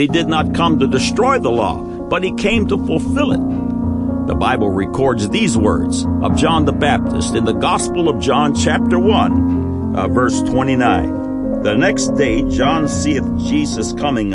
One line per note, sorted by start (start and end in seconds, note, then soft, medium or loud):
0.09 3.26 A#1 soft
0.37 0.82 F2 soft
0.65 1.09 A#3 soft
0.92 1.36 C#4 soft
1.19 1.63 F4 soft
1.46 1.89 C#4 soft
1.73 2.15 F4 soft
1.99 2.41 C#4 soft
2.25 2.68 A#3 soft
2.53 2.94 F2 soft
2.78 3.20 A#3 soft
3.05 3.46 F2 soft
3.31 6.25 A#1 soft
3.57 3.97 A#3 soft
3.82 4.22 F2 soft
4.08 4.47 C#4 soft
4.32 4.71 F4 soft
4.57 4.95 C#4 soft
4.82 5.20 F4 soft
5.05 5.44 C#4 soft
5.30 5.69 A#3 soft
5.54 5.94 F2 soft
5.80 6.19 A#3 soft
6.05 6.29 F2 soft
6.29 9.27 A#1 medium
6.55 6.94 F2 soft
6.80 7.20 A#3 soft
7.05 7.45 C#4 medium
7.30 7.70 F4 medium
7.55 7.95 C#4 soft
7.79 8.19 F4 medium
8.06 8.45 C#4 soft
8.31 8.70 A#3 soft
8.55 8.95 F2 soft
8.80 9.20 A#3 soft
9.05 9.29 F2 soft
9.30 12.59 F2 medium
9.55 9.96 C3 soft
9.81 10.23 A3 soft
10.06 10.49 C4 soft
10.33 10.76 D#4 soft
10.61 11.04 C4 soft
10.85 11.32 D#4 soft
10.85 11.43 A#4 medium
11.14 11.61 C4 soft
11.43 11.92 A3 soft
11.43 11.52 C5 soft
11.52 11.62 C#5 soft
11.62 11.71 C5 soft
11.71 12.24 C3 soft
11.71 11.80 C#5 soft
11.81 11.90 C5 soft
11.89 11.99 C#5 soft
12.00 12.10 C5 soft
12.05 12.52 A3 soft
12.05 12.18 C#5 soft
12.17 12.63 C5 soft
12.35 12.63 C3 soft
12.62 14.16 A#1 soft
12.62 14.16 C#5 medium
12.92 13.34 F2 soft
13.19 13.61 A#3 soft
13.46 13.88 C#4 soft
13.72 14.15 F4 soft
14.00 14.16 C#4 soft